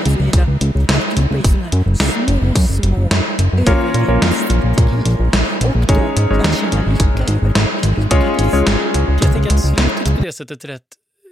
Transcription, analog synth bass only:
0.06 0.16 C#2 medium
0.20 0.30 C#2 medium
0.33 0.43 C#2 loud
0.47 0.57 C#2 medium
0.61 0.71 C#2 medium
0.75 0.85 C#2 medium
0.89 0.99 C#2 loud
1.17 1.27 C#2 medium
1.31 1.41 C#2 medium
1.44 1.54 F#1 loud
1.72 1.82 F#2 medium
1.86 1.96 F#1 medium
2.00 2.10 C#2 loud
2.28 2.38 F#1 medium
2.42 2.52 F#1 medium
2.56 2.66 F#2 loud
2.69 2.79 F#1 medium
2.83 2.93 F#1 medium
2.97 3.07 F#1 medium
3.11 3.21 F#2 loud
3.39 3.49 F#1 medium
3.53 3.63 F#2 medium
3.67 3.77 A#1 loud
3.94 4.04 A#2 medium
4.08 4.18 A#1 medium
4.22 4.32 F2 loud
4.50 4.60 A#1 medium
4.64 4.74 A#1 medium
4.78 4.88 A#1 loud
4.92 5.02 A#1 medium
5.06 5.16 A#1 medium
5.19 5.29 A#1 medium
5.33 5.43 A#1 loud
5.61 5.71 A#1 medium
5.75 5.85 A#1 medium
5.89 5.99 G#1 loud
6.17 6.27 G#2 medium
6.31 6.41 G#1 medium
6.44 6.54 D#2 loud
6.72 6.82 G#1 medium
6.86 6.96 G#1 medium
7.00 7.10 G#1 loud
7.14 7.24 G#1 medium
7.28 7.38 G#1 medium
7.42 7.52 G#1 medium
7.56 7.66 G#1 loud
7.83 7.93 G#1 medium
7.97 8.07 G#1 medium
8.11 8.21 C#2 loud
8.39 8.49 G#1 medium
8.53 8.63 C#2 medium
8.67 8.77 G#1 loud
8.94 9.04 C#2 medium
9.08 9.18 C#2 medium
9.22 9.32 C#2 loud
9.36 9.46 C#2 medium
9.50 9.60 C#2 medium
9.64 9.74 C#2 medium
9.78 9.88 C#2 loud
10.06 10.16 C#2 medium
10.20 10.23 C#2 medium

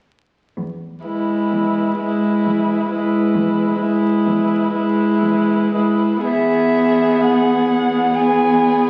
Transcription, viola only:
1.05 1.97 G#3 soft
1.99 2.88 G#3 soft
2.91 3.79 G#3 soft
3.81 4.72 G#3 soft
4.76 5.73 G#3 soft
5.74 6.25 G#3 soft
6.26 8.12 B3 soft
8.16 8.90 B3 soft

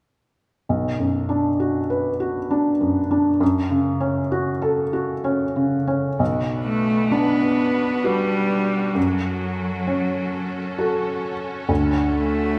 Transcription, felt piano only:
0.69 3.37 B1 soft
0.99 1.48 F#2 soft
1.29 1.78 D4 soft
1.60 2.09 F#4 soft
1.90 2.39 B4 soft
2.20 2.69 F#4 soft
2.51 2.99 D4 soft
2.81 3.29 F#2 soft
3.11 3.41 D4 soft
3.40 6.16 F#2 soft
3.70 4.19 C#3 soft
4.00 4.50 C#4 soft
4.32 4.81 F#4 soft
4.62 5.12 A4 soft
4.93 5.44 F#4 soft
5.24 5.76 C#4 soft
5.56 6.07 C#3 soft
5.87 6.19 C#4 soft
6.19 8.92 B1 soft
7.11 8.59 D4 soft
8.04 8.92 F#4 soft
8.04 8.92 B4 soft
8.95 11.65 F#2 soft
9.87 11.33 C#4 soft
10.78 11.66 F#4 soft
10.78 11.66 A4 soft
11.69 12.58 D2 soft

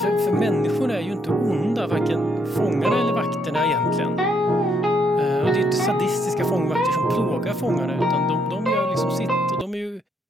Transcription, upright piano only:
0.00 0.34 C3 medium
0.00 0.35 F3 medium
0.00 0.34 A#3 medium
0.00 0.34 D#4 medium
0.00 0.34 F4 medium
0.00 0.20 G4 medium
0.33 1.14 A#2 medium
0.33 1.14 D#3 medium
0.33 1.15 G#3 medium
0.33 1.15 C#4 medium
0.33 1.16 F#4 medium
1.28 1.83 A#2 medium
1.28 1.83 D#3 medium
1.28 1.84 G#3 medium
1.28 1.84 C#4 medium
1.28 1.84 F#4 medium
1.91 2.46 A#2 medium
1.91 2.47 D#3 medium
1.91 2.47 G#3 medium
1.91 2.47 C#4 medium
1.91 2.01 D#4 medium
2.01 2.51 F4 medium
2.55 2.83 A#2 medium
2.55 2.83 D#3 medium
2.55 2.84 G#3 medium
2.55 2.84 C#4 medium
2.55 2.84 F#4 medium
2.87 3.69 C3 medium
2.87 3.69 F3 medium
2.87 3.70 A#3 medium
2.87 3.70 D#4 medium
2.87 3.70 G#4 medium
3.83 4.38 C3 medium
3.83 4.38 F3 medium
3.83 4.39 A#3 medium
3.83 4.39 D#4 medium
3.83 4.39 G#4 medium
4.47 5.29 C3 medium
4.47 5.29 F3 medium
4.47 5.29 A#3 medium
4.47 5.30 D#4 medium
4.47 5.30 F4 medium
5.43 5.51 A#2 medium
5.43 6.25 F#3 medium
5.43 6.25 A#3 medium
5.43 6.25 D#4 medium
5.43 6.26 G#4 medium
5.49 6.28 C3 medium
6.38 6.93 C3 medium
6.38 6.93 F3 medium
6.38 6.94 A#3 medium
6.38 6.94 D#4 medium
6.38 6.95 G#4 medium
7.03 7.10 B2 soft
7.03 7.57 F3 medium
7.03 7.58 A#3 medium
7.03 7.58 D#4 medium
7.03 7.59 G#4 medium
7.09 7.60 C3 medium
7.67 7.94 C3 medium
7.67 7.94 F3 medium
7.67 7.95 A#3 medium
7.67 7.95 D#4 medium
7.67 7.95 F4 medium
7.98 8.80 C3 medium
7.98 8.80 F3 medium
7.98 8.81 A#3 medium
7.98 8.81 D#4 medium
7.98 8.81 G4 medium
8.94 9.49 C3 medium
8.94 9.49 F3 medium
8.94 9.49 A#3 medium
8.94 9.50 D#4 medium
8.94 9.50 A#4 medium
9.58 9.61 C3 medium

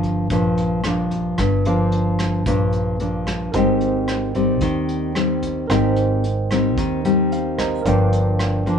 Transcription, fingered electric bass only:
0.00 0.30 G1 medium
0.30 1.34 A#1 medium
1.38 2.46 G1 medium
2.46 3.50 A#1 medium
3.54 4.62 G#1 medium
4.62 5.65 D#2 medium
5.70 6.78 G#1 loud
6.78 7.81 D#2 medium
7.85 8.78 G1 medium

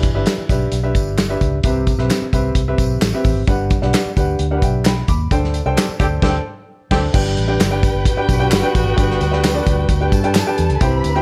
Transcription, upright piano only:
0.00 0.45 E3 medium
0.15 0.41 D4 medium
0.15 0.41 G4 medium
0.15 0.41 B4 medium
0.15 0.41 E5 medium
0.49 0.75 D4 medium
0.49 0.76 G4 medium
0.49 0.76 B4 medium
0.49 0.76 E5 medium
0.83 1.18 D4 medium
0.83 1.18 G4 medium
0.83 1.18 B4 medium
0.83 1.18 E5 medium
1.29 1.56 D4 medium
1.29 1.56 G4 medium
1.29 1.56 B4 medium
1.29 1.56 E5 medium
1.64 2.29 C3 medium
1.64 1.90 C4 medium
1.64 1.90 G4 medium
1.64 1.90 B4 medium
1.64 1.90 E5 medium
1.98 2.25 C4 medium
1.98 2.25 G4 medium
1.98 2.25 B4 medium
1.98 2.25 E5 medium
2.33 2.59 C4 medium
2.33 2.59 G4 medium
2.33 2.59 B4 medium
2.33 2.59 E5 medium
2.68 3.02 C4 medium
2.68 3.02 G4 medium
2.68 3.02 B4 medium
2.68 3.02 E5 medium
3.14 3.40 C4 medium
3.14 3.39 G4 medium
3.14 3.40 B4 medium
3.14 3.40 E5 medium
3.48 4.12 G2 medium
3.48 3.74 D4 medium
3.48 3.74 G4 medium
3.48 3.74 B4 medium
3.48 3.74 F#5 medium
3.82 4.08 D4 medium
3.82 4.08 G4 medium
3.82 4.08 B4 medium
3.82 4.08 F#5 medium
4.17 4.43 D4 medium
4.17 4.43 G4 medium
4.17 4.43 B4 medium
4.17 4.43 F#5 medium
4.51 4.86 D4 medium
4.51 4.86 G4 medium
4.51 4.56 A#4 medium
4.51 4.62 F#5 medium
4.57 4.89 B4 medium
4.63 4.84 E5 medium
4.63 4.84 G5 medium
4.86 5.08 G5 medium
4.86 5.07 B5 medium
5.09 5.52 B5 medium
5.09 5.52 D6 medium
5.31 5.96 D3 medium
5.31 5.57 D4 medium
5.31 5.57 A4 medium
5.31 5.57 C5 medium
5.31 5.57 G5 medium
5.66 5.92 D4 medium
5.66 5.92 A4 medium
5.66 5.92 C5 medium
5.66 5.92 G5 loud
6.00 6.21 D4 medium
6.00 6.21 A4 medium
6.00 6.21 C5 medium
6.00 6.23 G5 medium
6.22 6.38 D4 loud
6.22 6.38 A4 loud
6.22 6.38 C5 loud
6.29 6.42 G5 loud
6.91 7.07 D4 loud
6.91 7.07 A4 medium
6.91 7.07 C5 medium
6.91 7.07 G5 loud
7.14 7.79 G2 medium
7.14 7.40 D4 medium
7.14 7.40 G4 medium
7.14 7.40 B4 medium
7.14 7.40 G5 medium
7.48 7.66 D4 medium
7.48 7.66 G4 medium
7.48 7.66 B4 medium
7.48 7.66 G5 medium
7.71 8.06 D4 medium
7.71 8.06 G4 medium
7.71 8.06 B4 medium
7.71 8.06 G5 medium
8.17 8.35 D4 medium
8.17 8.35 G4 medium
8.17 8.35 B4 medium
8.17 8.35 G5 medium
8.39 8.57 D4 medium
8.39 8.57 G4 medium
8.39 8.57 B4 medium
8.39 8.57 G5 loud
8.62 8.89 D4 medium
8.62 8.89 G4 medium
8.62 8.89 B4 medium
8.62 8.89 G5 loud
8.96 9.62 G2 medium
8.96 9.23 D4 medium
8.96 9.23 G4 medium
8.96 9.23 B4 medium
8.96 9.23 G5 medium
9.31 9.49 D4 medium
9.31 9.49 G4 medium
9.31 9.49 B4 medium
9.31 9.49 G5 medium
9.54 9.90 G3 medium
9.54 9.90 D4 medium
9.54 9.60 A4 medium
9.54 9.90 D5 loud
9.60 9.92 B4 medium
10.01 10.18 D4 medium
10.01 10.18 G4 medium
10.01 10.18 B4 medium
10.01 10.19 G5 loud
10.24 10.41 D4 medium
10.24 10.41 G4 medium
10.24 10.41 B4 medium
10.24 10.41 G5 loud
10.47 10.73 D4 medium
10.47 10.73 G4 medium
10.47 10.73 B4 medium
10.47 10.73 G5 loud
10.81 11.21 C3 medium
10.81 11.07 E4 medium
10.81 11.07 G4 medium
10.81 11.07 C5 medium
10.81 11.07 G5 loud
11.15 11.21 E4 medium
11.15 11.21 G4 medium
11.15 11.21 C5 medium
11.15 11.21 G5 loud

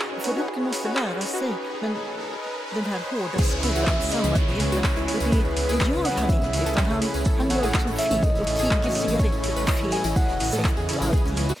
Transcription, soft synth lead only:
3.63 4.13 E5 loud
4.12 4.37 D#5 loud
4.36 5.34 C#5 loud
5.32 6.07 B4 loud
6.05 6.29 F#5 loud
6.29 6.98 E5 loud
7.50 7.95 F#5 loud
7.98 8.24 E5 medium
8.23 9.19 D#5 loud
9.20 9.94 C#5 loud
9.92 10.16 G#5 loud
10.16 10.85 F#5 loud

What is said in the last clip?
Farouken måste lära sig men eh, den här hårda skolan att samarbeta och det, det gör han inte utan han, han gör liksom fel och tigger cigaretter på fel sätt och allting.